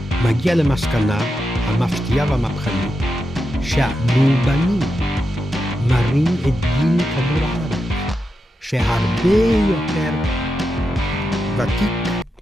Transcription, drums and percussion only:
0.11 kick, crash
0.29 crash
0.47 snare, crash
0.65 kick, crash
0.83 kick, crash
1.02 crash
1.19 snare, crash
1.37 crash
1.55 kick, crash
1.73 crash
1.91 snare, crash
2.10 kick, crash
2.28 kick, crash
2.46 crash
2.64 crash
2.83 crash
3.00 kick, crash
3.18 crash
3.35 snare, crash
3.54 kick, crash
3.71 kick, crash
3.90 crash
4.08 snare, crash
4.26 crash
4.43 kick, crash
4.62 crash
4.81 snare, crash
4.98 kick, crash
5.17 kick, crash
5.34 crash
5.52 snare, crash
5.71 crash
5.89 kick, crash
6.08 crash
6.26 snare, crash
6.45 kick, crash
6.62 kick, crash
6.82 crash
6.99 snare, crash
7.19 crash
7.36 kick, crash
7.55 crash
7.72 snare, crash
7.90 kick, crash
8.08 kick, clap
8.80 kick, open hi-hat, crash
9.17 snare, open hi-hat
9.34 kick
9.52 kick, open hi-hat
9.88 snare, open hi-hat
10.24 kick, open hi-hat
10.59 snare, open hi-hat
10.78 kick
10.96 kick, open hi-hat
11.32 snare, open hi-hat
11.68 kick, open hi-hat
12.05 snare, open hi-hat

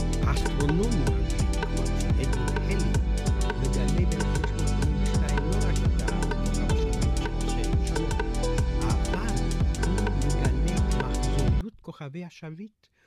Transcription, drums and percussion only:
0.13 closed hi-hat
0.23 kick
0.37 closed hi-hat
0.46 cross-stick, cabasa
0.60 kick, cross-stick, closed hi-hat
0.69 cross-stick
0.83 closed hi-hat
0.92 cabasa
1.07 kick, cross-stick, closed hi-hat
1.30 closed hi-hat
1.39 kick, cabasa
1.53 closed hi-hat
1.63 cross-stick
1.77 closed hi-hat
1.86 cabasa
2.00 closed hi-hat
2.10 kick
2.24 closed hi-hat
2.33 cross-stick, cabasa
2.48 cross-stick, closed hi-hat
2.56 cross-stick
2.71 closed hi-hat
2.80 cabasa
2.94 kick, cross-stick, closed hi-hat
3.18 closed hi-hat
3.26 kick, cabasa
3.41 closed hi-hat
3.50 cross-stick
3.65 closed hi-hat
3.73 cabasa
3.88 closed hi-hat
3.98 kick
4.12 closed hi-hat
4.20 cross-stick, cabasa
4.35 kick, cross-stick, closed hi-hat
4.44 cross-stick
4.59 closed hi-hat
4.67 cabasa
4.82 kick, cross-stick, closed hi-hat
5.06 closed hi-hat
5.14 kick, cabasa
5.29 closed hi-hat
5.37 cross-stick
5.52 closed hi-hat
5.61 cabasa
5.76 closed hi-hat
5.85 kick
5.99 closed hi-hat
6.08 cross-stick, cabasa
6.23 cross-stick, closed hi-hat
6.31 cross-stick
6.46 closed hi-hat
6.54 cabasa
6.69 kick, cross-stick, closed hi-hat
6.93 closed hi-hat
7.02 kick, cabasa
7.17 closed hi-hat
7.25 cross-stick
7.41 closed hi-hat
7.49 cabasa
7.64 closed hi-hat
7.73 kick
7.87 closed hi-hat
7.96 cross-stick, cabasa
8.11 kick, cross-stick, closed hi-hat
8.20 cross-stick
8.35 closed hi-hat
8.44 cabasa
8.58 kick, cross-stick, closed hi-hat
8.81 closed hi-hat
8.90 kick, cabasa
9.05 closed hi-hat
9.14 cross-stick
9.29 closed hi-hat
9.37 cabasa
9.51 closed hi-hat
9.60 kick
9.75 closed hi-hat
9.83 cross-stick, cabasa
9.98 cross-stick, closed hi-hat
10.07 cross-stick
10.22 closed hi-hat
10.30 cabasa
10.45 kick, cross-stick, closed hi-hat
10.68 closed hi-hat
10.77 kick, cabasa
10.91 closed hi-hat
11.00 cross-stick
11.14 closed hi-hat
11.23 cabasa
11.39 closed hi-hat
11.48 kick

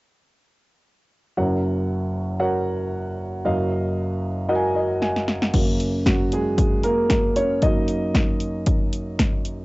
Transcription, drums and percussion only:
5.02 snare
5.16 snare
5.28 snare
5.42 snare
5.54 kick, closed hi-hat, crash
5.80 closed hi-hat
6.06 kick, snare, closed hi-hat
6.32 closed hi-hat
6.58 kick, closed hi-hat
6.83 closed hi-hat
7.10 kick, snare, closed hi-hat
7.36 closed hi-hat
7.62 kick, closed hi-hat
7.88 closed hi-hat
8.15 kick, snare, closed hi-hat
8.40 closed hi-hat
8.66 kick, closed hi-hat
8.93 closed hi-hat
9.19 kick, snare, closed hi-hat
9.45 closed hi-hat

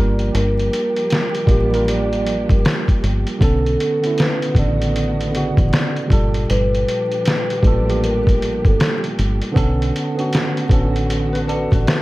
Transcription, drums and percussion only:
0.19 closed hi-hat
0.35 closed hi-hat
0.59 closed hi-hat
0.73 closed hi-hat
0.96 closed hi-hat
1.10 snare, closed hi-hat
1.35 closed hi-hat
1.47 kick, closed hi-hat
1.74 closed hi-hat
1.88 closed hi-hat
2.13 closed hi-hat
2.26 closed hi-hat
2.49 kick, closed hi-hat
2.65 snare, closed hi-hat
2.88 kick, closed hi-hat
3.04 closed hi-hat
3.27 closed hi-hat
3.41 kick, closed hi-hat
3.66 closed hi-hat
3.80 closed hi-hat
4.04 closed hi-hat
4.18 snare, closed hi-hat
4.42 closed hi-hat
4.55 kick, closed hi-hat
4.82 closed hi-hat
4.96 closed hi-hat
5.21 closed hi-hat
5.35 closed hi-hat
5.57 kick, closed hi-hat
5.73 snare, closed hi-hat
5.96 closed hi-hat
6.10 kick, closed hi-hat
6.34 closed hi-hat
6.50 closed hi-hat
6.75 closed hi-hat
6.89 closed hi-hat
7.12 closed hi-hat
7.25 snare, closed hi-hat
7.50 closed hi-hat
7.63 kick, closed hi-hat
7.90 closed hi-hat
8.04 closed hi-hat
8.27 kick, closed hi-hat
8.42 closed hi-hat
8.65 kick, closed hi-hat
8.80 snare, closed hi-hat
9.04 closed hi-hat
9.19 closed hi-hat
9.42 closed hi-hat
9.56 kick, closed hi-hat
9.82 closed hi-hat
9.96 closed hi-hat
10.19 closed hi-hat
10.33 snare, closed hi-hat
10.57 closed hi-hat
10.69 kick, closed hi-hat
10.96 closed hi-hat
11.10 closed hi-hat
11.35 closed hi-hat
11.49 closed hi-hat
11.72 kick, closed hi-hat
11.87 snare, closed hi-hat

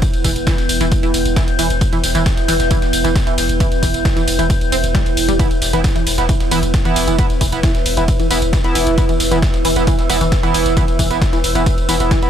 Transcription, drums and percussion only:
0.02 kick, closed hi-hat, ride, tambourine
0.14 ride, tambourine
0.24 kick, closed hi-hat, open hi-hat, ride, tambourine
0.36 closed hi-hat, ride, tambourine
0.47 kick, snare, closed hi-hat, ride, tambourine
0.58 snare, ride, tambourine
0.69 closed hi-hat, open hi-hat, ride, tambourine
0.81 closed hi-hat, ride, tambourine
0.92 kick, closed hi-hat, ride, tambourine
1.03 ride, tambourine
1.14 closed hi-hat, open hi-hat, ride, tambourine
1.25 closed hi-hat, ride, tambourine
1.36 kick, snare, closed hi-hat, ride, tambourine
1.48 closed hi-hat, ride, tambourine
1.59 closed hi-hat, open hi-hat, ride, tambourine
1.70 closed hi-hat, ride, tambourine
1.81 kick, closed hi-hat, ride, tambourine
1.93 ride, tambourine
2.04 snare, closed hi-hat, open hi-hat, ride, tambourine
2.15 closed hi-hat, ride, tambourine
2.26 kick, snare, closed hi-hat, ride, tambourine
2.37 snare, ride, tambourine
2.48 closed hi-hat, open hi-hat, ride, tambourine
2.60 snare, closed hi-hat, ride, tambourine
2.71 kick, closed hi-hat, ride, tambourine
2.82 snare, ride, tambourine
2.93 closed hi-hat, open hi-hat, ride, tambourine
3.05 closed hi-hat, ride, tambourine
3.16 kick, snare, closed hi-hat, ride, tambourine
3.27 closed hi-hat, ride, tambourine
3.38 snare, closed hi-hat, open hi-hat, ride, tambourine
3.49 closed hi-hat, ride, tambourine
3.60 kick, closed hi-hat, ride, tambourine
3.72 ride, tambourine
3.83 kick, closed hi-hat, open hi-hat, ride, tambourine
3.94 closed hi-hat, ride, tambourine
4.05 kick, snare, closed hi-hat, ride, tambourine
4.17 snare, ride, tambourine
4.28 closed hi-hat, open hi-hat, ride, tambourine
4.39 closed hi-hat, ride, tambourine
4.50 kick, closed hi-hat, ride, tambourine
4.61 ride, tambourine
4.72 closed hi-hat, open hi-hat, ride, tambourine
4.84 closed hi-hat, ride, tambourine
4.95 kick, snare, closed hi-hat, ride, tambourine
5.06 closed hi-hat, ride, tambourine
5.17 closed hi-hat, open hi-hat, ride, tambourine
5.29 closed hi-hat, ride, tambourine
5.39 kick, closed hi-hat, ride, tambourine
5.51 ride, tambourine
5.62 snare, closed hi-hat, open hi-hat, ride, tambourine
5.73 closed hi-hat, ride, tambourine
5.84 kick, snare, closed hi-hat, ride, tambourine
5.96 snare, ride, tambourine
6.07 closed hi-hat, open hi-hat, ride, tambourine
6.18 snare, closed hi-hat, ride, tambourine
6.29 kick, closed hi-hat, ride, tambourine
6.40 snare, ride, tambourine
6.51 closed hi-hat, open hi-hat, ride, tambourine
6.63 closed hi-hat, ride, tambourine
6.74 kick, snare, closed hi-hat, ride, tambourine
6.85 closed hi-hat, ride, tambourine
6.96 snare, closed hi-hat, open hi-hat, ride, tambourine
7.08 closed hi-hat, ride, tambourine
7.19 kick, closed hi-hat, ride, tambourine
7.30 ride, tambourine
7.41 kick, closed hi-hat, open hi-hat, ride, tambourine
7.52 closed hi-hat, ride, tambourine
7.63 kick, snare, closed hi-hat, ride, tambourine
7.75 snare, ride, tambourine
7.86 closed hi-hat, open hi-hat, ride, tambourine
7.97 closed hi-hat, ride, tambourine
8.08 kick, closed hi-hat, ride, tambourine
8.20 ride, tambourine
8.31 closed hi-hat, open hi-hat, ride, tambourine
8.42 closed hi-hat, ride, tambourine
8.53 kick, snare, closed hi-hat, ride, tambourine
8.64 closed hi-hat, ride, tambourine
8.75 closed hi-hat, open hi-hat, ride, tambourine
8.87 closed hi-hat, ride, tambourine
8.98 kick, closed hi-hat, ride, tambourine
9.09 ride, tambourine
9.20 snare, closed hi-hat, open hi-hat, ride, tambourine
9.31 closed hi-hat, ride, tambourine
9.42 kick, snare, closed hi-hat, ride, tambourine
9.54 snare, ride, tambourine
9.65 closed hi-hat, open hi-hat, ride, tambourine
9.76 snare, closed hi-hat, ride, tambourine
9.87 kick, closed hi-hat, ride, tambourine
9.99 snare, ride, tambourine
10.10 closed hi-hat, open hi-hat, ride, tambourine
10.21 closed hi-hat, ride, tambourine
10.32 kick, snare, closed hi-hat, ride, tambourine
10.43 closed hi-hat, ride, tambourine
10.54 snare, closed hi-hat, open hi-hat, ride, tambourine
10.66 closed hi-hat, ride, tambourine
10.77 kick, closed hi-hat, ride, tambourine
10.88 ride, tambourine
10.99 kick, closed hi-hat, open hi-hat, ride, tambourine
11.11 closed hi-hat, ride, tambourine
11.21 kick, snare, closed hi-hat, ride, tambourine
11.33 snare, ride, tambourine
11.44 closed hi-hat, open hi-hat, ride, tambourine
11.55 closed hi-hat, ride, tambourine
11.66 kick, closed hi-hat, ride, tambourine
11.78 ride, tambourine
11.89 closed hi-hat, open hi-hat, ride, tambourine
12.00 closed hi-hat, ride, tambourine
12.11 kick, snare, closed hi-hat, ride, tambourine
12.23 closed hi-hat, ride, tambourine

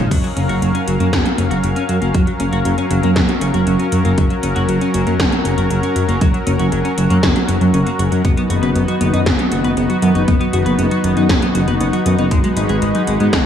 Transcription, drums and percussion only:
0.11 kick, closed hi-hat, crash
0.24 closed hi-hat
0.37 closed hi-hat
0.49 closed hi-hat
0.62 closed hi-hat
0.75 closed hi-hat
0.88 closed hi-hat
1.00 closed hi-hat
1.13 kick, snare, closed hi-hat
1.26 closed hi-hat
1.38 closed hi-hat
1.51 closed hi-hat
1.64 closed hi-hat
1.76 closed hi-hat
1.89 closed hi-hat
2.02 closed hi-hat
2.14 kick, closed hi-hat
2.27 closed hi-hat
2.40 closed hi-hat
2.53 closed hi-hat
2.65 closed hi-hat
2.78 closed hi-hat
2.91 closed hi-hat
3.03 closed hi-hat
3.16 kick, snare, closed hi-hat
3.29 closed hi-hat
3.41 closed hi-hat
3.54 closed hi-hat
3.67 closed hi-hat
3.79 closed hi-hat
3.92 closed hi-hat
4.05 closed hi-hat
4.18 kick, closed hi-hat
4.30 closed hi-hat
4.43 closed hi-hat
4.56 closed hi-hat
4.69 closed hi-hat
4.81 closed hi-hat
4.94 closed hi-hat
5.07 closed hi-hat
5.20 kick, snare, closed hi-hat
5.32 closed hi-hat
5.45 closed hi-hat
5.58 closed hi-hat
5.70 closed hi-hat
5.83 closed hi-hat
5.96 closed hi-hat
6.09 closed hi-hat
6.21 kick, closed hi-hat
6.34 closed hi-hat
6.47 closed hi-hat
6.59 closed hi-hat
6.72 closed hi-hat
6.85 closed hi-hat
6.98 closed hi-hat
7.10 closed hi-hat
7.23 kick, snare, closed hi-hat
7.36 closed hi-hat
7.49 closed hi-hat
7.61 closed hi-hat
7.74 closed hi-hat
7.87 closed hi-hat
7.99 closed hi-hat
8.12 closed hi-hat
8.25 kick, closed hi-hat
8.37 closed hi-hat
8.50 closed hi-hat
8.63 closed hi-hat
8.76 closed hi-hat
8.88 closed hi-hat
9.01 closed hi-hat
9.14 closed hi-hat
9.26 kick, snare, closed hi-hat
9.39 closed hi-hat
9.52 closed hi-hat
9.64 closed hi-hat
9.77 closed hi-hat
9.90 closed hi-hat
10.02 closed hi-hat
10.15 closed hi-hat
10.28 kick, closed hi-hat
10.41 closed hi-hat
10.53 closed hi-hat
10.66 closed hi-hat
10.79 closed hi-hat
10.91 closed hi-hat
11.04 closed hi-hat
11.17 closed hi-hat
11.29 kick, snare, closed hi-hat
11.42 closed hi-hat
11.55 closed hi-hat
11.68 closed hi-hat
11.80 closed hi-hat
11.93 closed hi-hat
12.06 closed hi-hat
12.19 closed hi-hat
12.31 kick, closed hi-hat
12.44 closed hi-hat
12.57 closed hi-hat
12.69 closed hi-hat
12.82 closed hi-hat
12.95 closed hi-hat
13.07 closed hi-hat
13.20 closed hi-hat
13.33 kick, snare, closed hi-hat

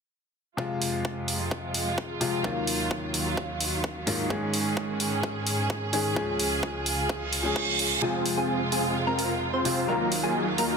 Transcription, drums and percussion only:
0.58 kick
0.82 open hi-hat
1.05 kick
1.28 open hi-hat
1.51 kick
1.74 open hi-hat
1.98 kick
2.21 open hi-hat
2.44 kick
2.67 open hi-hat
2.91 kick
3.14 open hi-hat
3.37 kick
3.60 open hi-hat
3.84 kick
4.07 open hi-hat
4.30 kick
4.54 open hi-hat
4.77 kick
5.00 open hi-hat
5.23 kick
5.47 open hi-hat
5.70 kick
5.93 open hi-hat
6.16 kick
6.40 open hi-hat
6.63 kick
6.86 open hi-hat
7.09 kick
7.33 open hi-hat
7.56 kick
7.79 open hi-hat
8.26 open hi-hat
8.72 open hi-hat
9.19 open hi-hat
9.65 open hi-hat
10.12 open hi-hat
10.58 open hi-hat

